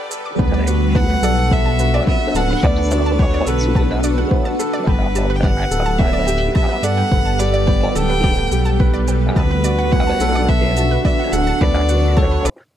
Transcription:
Already playing: G3 B3 D4 G4 A4 B4
0.10 A4, shaker
0.26 D6
0.38 D2 B3 D4 B4, kick
0.54 D5
0.67 F#4 F#5, shaker
0.95 B3 F#5 A5, kick
1.10 B4
1.22 B1 A4 D5, shaker
1.38 F#5
1.51 B3 E5, kick
1.66 A5
1.79 F#4 B4, shaker
1.88 F#5
1.94 D5
2.07 B3 E5 F#5, kick
2.35 D1 A4 F#5 A5, shaker
2.50 B4
2.63 D2 B3 D5, kick
2.78 F#5
2.91 F#4, shaker
3.06 A5
3.19 B3 B4 C#5, kick
3.34 D5
3.47 B1 A4 B4 F#5, shaker
3.75 B3 A5, kick
3.91 B4
4.03 F#4 D5, shaker
4.18 F#5
4.31 B3, kick
4.45 A5
4.59 A4 B4, shaker
4.73 D5
4.86 G1 G3 B3 B4 G5, kick
5.15 G4 A5, shaker
5.26 G4 B4
5.36 G5
5.42 B3 D5 F#5, kick
5.58 G5
5.71 D1 A4, shaker
5.86 A5
5.98 B3 B4 E5, kick
6.13 D5
6.27 G4 G5, shaker
6.55 B3 E5 A5, kick
6.69 B4
6.83 G2 A4 D5 F#5, shaker
6.97 G5
7.12 G1 B3, kick
7.25 A5
7.39 G4 B4 D5, shaker
7.54 D5
7.67 B3 G5, kick
7.95 D1 A4 G5 A5, shaker
8.10 B4
8.24 B3 D5, kick
8.37 D1 G5
8.52 B1 G4, shaker
8.65 A5
8.80 B4, kick
8.94 D5
9.08 B4 G5, shaker
9.36 D2 B3 D4 B4 A5, kick
9.46 A4
9.51 B4
9.64 F#4 D5, shaker
9.76 F#5
9.92 B3 F#5, kick
10.07 A5
10.20 B1 A4 B4, shaker
10.35 D5
10.44 B4 E5
10.49 B3 F#5, kick
10.77 F#4 A5, shaker
10.91 B4
11.04 B3 D5 E5, kick
11.19 F#5
11.32 D1 A4 F#5, shaker
11.47 A5
11.61 D2 B3 B4 D5, kick
11.75 D5
11.89 F#4 F#5, shaker
12.17 A4 C#5 A5, kick
12.31 B4
12.44 B1 A4 B4 D5, shaker

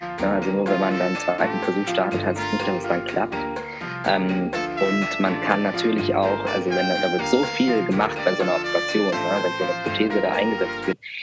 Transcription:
Already playing: D2 F3 F4 F5
0.17 D2 D3 F3 A#3 D4 G4 A#4 A#5, cowbell, short guiro, maracas
0.42 A#3 D4 G4, cowbell, short guiro, claves, maracas
0.65 D3 F3 A3 D4 F4 F5, cowbell, long guiro, maracas
0.91 A4, maracas
1.15 D4 D5 D6, cowbell, short guiro, claves, maracas
1.38 A1 A3 D4 F4 G4 A4 A5, cowbell, short guiro, maracas
1.62 muted nylon-string guitar stroke, cowbell, long guiro, maracas
1.87 F3 F4 F5, maracas
2.11 G1 D3 A3 D4 F4, cowbell, short guiro, claves, maracas
2.35 A3 A#3 D4 F4 A#4 A#5, short guiro, maracas
2.59 D3 F3 A#3 D4 G4, cowbell, long guiro, claves, maracas
2.83 F4 F5 F6, maracas
3.08 cowbell, short guiro, maracas
3.32 D2 F3 A#3 D4 G4 A#4 A#5, cowbell, short guiro, claves, maracas
3.56 muted nylon-string guitar stroke, cowbell, long guiro, maracas
3.80 C2 F3 F4 F5, maracas
4.04 D2 D3 F3 A#3 D4 G4 A#4 A#5, cowbell, short guiro, maracas
4.28 A#3 D4 G4, cowbell, short guiro, claves, maracas
4.52 D3 F3 A3 D4 F4 A4 F5, cowbell, long guiro, maracas
4.77 E5, maracas
5.01 D4 D5 D6, cowbell, short guiro, claves, maracas
5.25 A1 A3 D4 F4 A4 D5 A5, cowbell, short guiro, maracas
5.49 muted nylon-string guitar stroke, cowbell, long guiro, maracas
5.74 F3 F4 F5, maracas
5.97 G1 D3 A3 D4 F4, cowbell, short guiro, claves, maracas
6.22 A3 A#3 D4 F4 A#4 C5 A#5, short guiro, maracas
6.46 D3 F3 A#3 D4 G4 D5, cowbell, long guiro, claves, maracas
6.70 F4 F5 G5 F6, maracas
6.95 cowbell, short guiro, maracas
7.18 D2 F3 A#3 D4 G4 A#4 F5 A#5, cowbell, short guiro, claves, maracas
7.43 muted nylon-string guitar stroke, cowbell, long guiro, maracas
7.67 C2 F3 F4 F5, maracas
7.91 D2 D3 F3 A#3 D4 G4 A#4 A#5, cowbell, short guiro, maracas
8.16 A#3 D4 G4 D5, cowbell, short guiro, claves, maracas
8.39 D3 F3 A3 D4 F4 A4 F5, cowbell, long guiro, maracas
8.64 D5, maracas
8.88 D4 D5 D6, cowbell, short guiro, claves, maracas
9.12 A1 A3 D4 F4 A4 C5 A5, cowbell, short guiro, maracas
9.36 muted nylon-string guitar stroke, cowbell, long guiro, maracas
9.61 F3 F4 F5, maracas
9.84 G1 D3 A3 D4 F4, cowbell, short guiro, claves, maracas
10.09 A3 A#3 D4 F4 A#4 A#5, short guiro, maracas
10.33 D3 F3 A#3 D4 G4, cowbell, long guiro, claves, maracas
10.58 F4 F5 F6, maracas
10.82 cowbell, short guiro, maracas

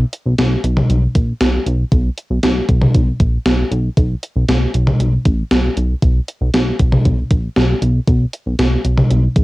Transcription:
0.13 closed hi-hat
0.25 B1
0.38 B1, snare, closed hi-hat
0.64 B1, closed hi-hat
0.77 mid tom
0.90 B1, closed hi-hat
1.15 A#1, kick, closed hi-hat
1.41 B1, snare, closed hi-hat
1.66 B1, closed hi-hat
1.92 B1, kick, closed hi-hat
2.18 closed hi-hat
2.31 B1
2.43 B1, snare, closed hi-hat
2.69 B1, kick, closed hi-hat
2.82 mid tom
2.95 B1, kick, closed hi-hat
3.20 A#1, kick, closed hi-hat
3.46 B1, snare, closed hi-hat
3.72 B1, closed hi-hat
3.97 B1, kick, closed hi-hat
4.23 closed hi-hat
4.36 B1
4.48 B1, snare, closed hi-hat
4.74 B1, closed hi-hat
4.87 mid tom
5.00 B1, closed hi-hat
5.25 A1, kick, closed hi-hat
5.51 B1, snare, closed hi-hat
5.77 B1, closed hi-hat
6.02 B1, kick, closed hi-hat
6.28 closed hi-hat
6.41 B1
6.54 B1, snare, closed hi-hat
6.79 B1, kick, closed hi-hat
6.92 mid tom
7.05 B1, kick, closed hi-hat
7.31 A#1, kick, closed hi-hat
7.56 B1, snare, closed hi-hat
7.82 B1, closed hi-hat
8.08 B1, kick, closed hi-hat
8.33 closed hi-hat
8.46 B1
8.59 B1, snare, closed hi-hat
8.84 B1, closed hi-hat
8.97 mid tom
9.10 B1, closed hi-hat
9.36 A#1, kick, closed hi-hat

